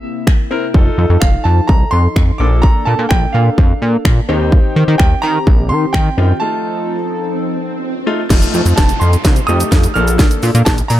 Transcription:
0.00 0.73 C3 medium
0.00 0.73 A#3 medium
0.00 0.73 E4 medium
0.00 0.22 E5 medium
0.27 finger snap loud
0.27 kick loud
0.51 0.64 C4 medium
0.51 0.64 E4 medium
0.51 0.64 A#4 medium
0.74 0.90 F1 loud
0.74 2.38 F3 medium
0.74 1.27 D#4 medium
0.74 2.38 D#4 medium
0.74 1.27 F4 medium
0.74 2.38 A4 medium
0.74 1.27 A4 medium
0.74 kick loud
0.98 1.06 F2 loud
1.10 1.17 F2 medium
1.20 1.37 F1 loud
1.20 1.45 F5 medium
1.20 finger snap loud
1.20 kick loud
1.44 1.61 F2 loud
1.44 1.69 A5 medium
1.68 1.84 C2 loud
1.68 1.93 A#5 medium
1.68 kick loud
1.91 2.08 F2 loud
1.91 2.40 C6 loud
2.16 2.31 F2 medium
2.16 finger snap loud
2.16 kick loud
2.38 2.70 A#1 loud
2.38 3.15 A#3 medium
2.38 4.27 A#3 medium
2.38 3.15 D4 medium
2.38 4.27 D4 medium
2.38 3.16 A4 medium
2.38 4.27 A4 medium
2.38 2.63 D6 medium
2.62 2.87 A#5 loud
2.62 kick loud
2.85 2.95 A#2 medium
2.85 3.08 A5 medium
2.99 3.06 A#2 loud
3.09 3.26 A#1 loud
3.09 3.34 G5 medium
3.09 finger snap loud
3.09 kick medium
3.33 3.50 A#2 medium
3.33 4.00 F5 medium
3.58 3.73 F2 loud
3.58 kick loud
3.82 3.97 A#2 loud
4.05 4.20 A#2 medium
4.05 finger snap loud
4.05 kick loud
4.29 4.60 D#2 loud
4.29 6.39 D#3 medium
4.29 5.04 C4 medium
4.29 6.39 C4 medium
4.29 5.04 D#4 medium
4.29 6.39 G4 medium
4.29 5.05 G4 loud
4.52 kick loud
4.76 4.84 D#3 medium
4.88 4.96 D#3 medium
4.98 5.15 D#2 loud
4.98 5.23 G5 medium
4.98 finger snap loud
4.98 kick loud
5.22 5.39 D#3 loud
5.22 5.71 A#5 loud
5.47 5.72 A#1 loud
5.47 kick loud
5.69 5.86 D#3 loud
5.69 5.94 C6 loud
5.93 6.09 D#3 loud
5.93 6.37 G5 medium
5.93 finger snap loud
5.93 kick loud
6.17 6.33 F#2 loud
6.17 6.31 C4 medium
6.17 6.31 D#4 medium
6.17 6.31 F4 medium
6.40 8.28 F3 medium
6.40 6.94 A3 medium
6.40 6.94 D#4 medium
6.40 8.28 D#4 medium
6.40 6.94 F4 medium
6.40 8.28 A4 medium
6.40 7.78 A5 medium
6.40 swell medium
8.06 8.20 A3 medium
8.06 8.20 D#4 medium
8.06 8.20 F4 loud
8.30 8.46 F1 loud
8.30 8.83 A3 medium
8.30 8.83 D#4 medium
8.30 8.83 F4 medium
8.30 kick loud
8.30 snare medium
8.30 closed hi-hat medium
8.30 crash loud
8.30 downlifter medium
8.30 shaker medium
8.42 closed hi-hat medium
8.42 shaker medium
8.54 8.62 F2 loud
8.54 shaker medium
8.66 8.73 F2 loud
8.66 closed hi-hat medium
8.66 shaker medium
8.76 8.93 F1 loud
8.76 9.01 A5 medium
8.76 kick loud
8.76 snare medium
8.76 closed hi-hat medium
8.76 shaker medium
8.89 closed hi-hat medium
8.89 shaker medium
9.00 9.17 F2 loud
9.00 9.49 C6 medium
9.00 shaker medium
9.13 closed hi-hat soft
9.13 shaker medium
9.25 9.40 C2 loud
9.25 kick loud
9.25 snare medium
9.25 closed hi-hat medium
9.25 shaker medium
9.36 closed hi-hat soft
9.36 shaker soft
9.47 9.64 F2 loud
9.47 9.88 A3 medium
9.47 9.88 D#4 medium
9.47 9.88 G4 medium
9.47 9.96 D#6 loud
9.47 shaker medium
9.60 closed hi-hat medium
9.60 shaker medium
9.72 9.87 F2 loud
9.72 kick loud
9.72 snare medium
9.72 closed hi-hat medium
9.72 shaker medium
9.84 closed hi-hat medium
9.84 shaker medium
9.94 10.26 A#1 loud
9.94 10.71 A#3 medium
9.94 10.71 D4 medium
9.94 10.71 A4 medium
9.94 9.99 F6 medium
9.94 shaker soft
10.08 closed hi-hat medium
10.08 shaker medium
10.19 kick loud
10.19 snare medium
10.19 closed hi-hat medium
10.19 shaker medium
10.31 closed hi-hat medium
10.31 shaker medium
10.43 10.51 A#2 loud
10.43 open hi-hat medium
10.43 shaker medium
10.55 10.62 A#2 loud
10.55 closed hi-hat medium
10.55 shaker medium
10.65 10.82 A#1 loud
10.65 10.70 A5 medium
10.65 kick loud
10.65 snare medium
10.65 closed hi-hat medium
10.65 shaker medium
10.78 closed hi-hat medium
10.78 shaker medium
10.88 10.99 A#2 medium
10.88 10.99 A#5 medium
10.88 open hi-hat medium
10.88 shaker medium

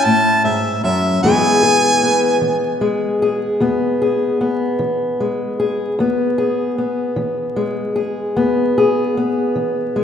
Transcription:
0.00 1.19 C#4 medium
0.00 1.26 E4 medium
0.05 0.44 A2 medium
0.05 0.44 A5 medium
0.44 0.83 G#2 medium
0.44 0.81 E5 medium
0.84 1.23 F#2 medium
0.84 1.20 E5 medium
1.23 1.94 E2 medium
1.23 2.41 E3 medium
1.23 2.81 G#3 medium
1.23 2.02 B3 medium
1.23 1.63 G#4 medium
1.23 2.77 G#5 loud
1.63 3.22 G#4 medium
2.03 3.61 B3 medium
2.41 3.13 E3 medium
2.81 5.19 G#3 medium
3.22 4.01 G#4 medium
3.60 4.32 E2 medium
3.60 4.40 B3 medium
4.02 5.58 G#4 medium
4.41 6.00 B3 medium
4.79 5.50 E3 medium
5.20 5.94 G#3 soft
5.60 5.94 G#4 medium
5.99 6.70 E2 medium
5.99 6.78 B3 medium
6.38 7.94 G#4 medium
6.78 8.36 B3 medium
7.16 7.88 E3 medium
7.56 9.95 G#3 medium
7.96 8.75 G#4 medium
8.36 9.08 E2 medium
8.36 9.16 B3 medium
8.78 10.03 G#4 medium
9.17 10.03 B3 medium
9.56 10.03 E3 medium
9.96 10.03 G#3 medium

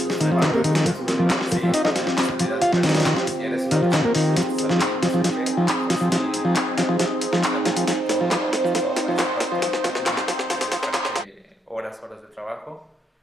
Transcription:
0.00 11.26 C4 medium
0.00 4.33 F4 medium
0.00 0.85 G#4 medium
0.10 snare soft
0.21 0.31 D#3 medium
0.21 closed hi-hat medium
0.32 0.42 F3 medium
0.42 0.51 D#3 medium
0.42 snare medium
0.42 clap loud
0.42 closed hi-hat medium
0.54 0.62 A#3 medium
0.54 kick medium
0.64 0.85 D#3 medium
0.64 closed hi-hat medium
0.75 snare loud
0.75 closed hi-hat medium
0.86 0.91 F3 medium
0.86 4.36 G4 medium
0.86 kick loud
0.86 closed hi-hat medium
1.08 snare medium
1.08 closed hi-hat medium
1.19 1.30 F3 medium
1.30 snare loud
1.30 clap loud
1.30 closed hi-hat medium
1.41 snare soft
1.52 1.57 F3 medium
1.52 kick medium
1.52 closed hi-hat medium
1.63 1.71 F3 medium
1.74 1.82 D#4 medium
1.74 closed hi-hat medium
1.85 1.90 D#4 loud
1.85 snare soft
1.96 snare medium
1.96 closed hi-hat medium
2.07 snare soft
2.18 snare loud
2.18 clap loud
2.18 closed hi-hat medium
2.29 kick medium
2.39 2.45 F3 medium
2.39 closed hi-hat medium
2.62 2.72 F4 loud
2.62 kick loud
2.62 closed hi-hat medium
2.73 2.83 F3 loud
2.73 snare soft
2.83 3.05 D#3 medium
2.83 snare medium
2.83 closed hi-hat medium
2.89 snare medium
2.89 closed hi-hat medium
2.95 snare medium
2.95 closed hi-hat medium
3.00 snare medium
3.00 closed hi-hat medium
3.05 3.14 D#3 medium
3.05 snare loud
3.05 clap loud
3.05 closed hi-hat medium
3.17 snare medium
3.27 kick medium
3.27 closed hi-hat medium
3.71 3.81 D#3 medium
3.71 closed hi-hat medium
3.83 3.93 F3 medium
3.93 4.01 D#3 medium
3.93 snare loud
3.93 clap loud
3.93 closed hi-hat medium
4.04 4.12 A#3 medium
4.04 kick medium
4.15 4.36 D#3 medium
4.15 open hi-hat medium
4.36 4.42 F3 medium
4.36 11.26 D#4 medium
4.36 7.86 G#4 medium
4.36 snare soft
4.36 closed hi-hat medium
4.58 closed hi-hat medium
4.70 4.80 F3 medium
4.70 snare soft
4.81 clap loud
4.81 closed hi-hat medium
5.03 5.08 F3 medium
5.03 snare soft
5.03 closed hi-hat medium
5.14 5.22 F3 medium
5.24 5.29 F3 medium
5.24 snare medium
5.24 closed hi-hat medium
5.46 closed hi-hat medium
5.57 5.68 F3 medium
5.68 clap loud
5.68 closed hi-hat medium
5.90 5.95 F3 medium
5.90 snare medium
5.90 closed hi-hat medium
6.01 6.09 F3 medium
6.12 6.17 F3 medium
6.12 snare medium
6.12 closed hi-hat medium
6.34 closed hi-hat medium
6.45 6.55 F3 medium
6.56 clap loud
6.56 closed hi-hat medium
6.78 6.83 F3 medium
6.78 snare medium
6.78 closed hi-hat medium
6.89 6.97 F3 medium
6.99 7.05 F3 medium
6.99 snare medium
6.99 closed hi-hat medium
7.21 closed hi-hat medium
7.33 7.43 F3 loud
7.33 snare medium
7.43 clap loud
7.43 closed hi-hat medium
7.65 7.70 F3 medium
7.65 snare medium
7.65 closed hi-hat medium
7.76 7.84 F3 medium
7.76 closed hi-hat medium
7.87 7.92 F3 medium
7.87 11.26 C5 medium
7.87 snare medium
7.87 closed hi-hat medium
8.09 snare medium
8.09 closed hi-hat medium
8.21 8.30 F3 loud
8.31 8.36 F3 medium
8.31 snare medium
8.31 clap loud
8.31 closed hi-hat medium
8.53 snare medium
8.53 closed hi-hat medium
8.64 8.73 F3 loud
8.75 8.80 F3 medium
8.75 snare medium
8.75 closed hi-hat medium
8.96 snare medium
8.96 closed hi-hat medium
9.08 9.17 F3 loud
9.19 9.24 F3 medium
9.19 snare medium
9.19 clap loud
9.19 closed hi-hat medium
9.40 snare medium
9.40 closed hi-hat medium
9.52 9.61 F3 loud
9.62 9.67 F3 medium
9.62 snare medium
9.62 closed hi-hat medium
9.73 snare medium
9.84 9.89 F3 medium
9.84 snare medium
9.84 closed hi-hat medium
9.95 snare medium
10.06 10.11 F3 medium
10.06 snare medium
10.06 clap loud
10.06 closed hi-hat medium
10.17 snare medium
10.28 10.33 F3 medium
10.28 snare loud
10.28 closed hi-hat medium
10.39 snare medium
10.50 10.55 F3 medium
10.50 snare loud
10.50 closed hi-hat medium
10.61 snare medium
10.61 closed hi-hat medium
10.72 10.77 F3 medium
10.72 snare loud
10.72 closed hi-hat medium
10.83 snare medium
10.94 10.99 F3 medium
10.94 snare loud
10.94 clap loud
10.94 closed hi-hat medium
11.05 snare medium
11.16 11.21 F3 medium
11.16 snare loud
11.16 closed hi-hat medium

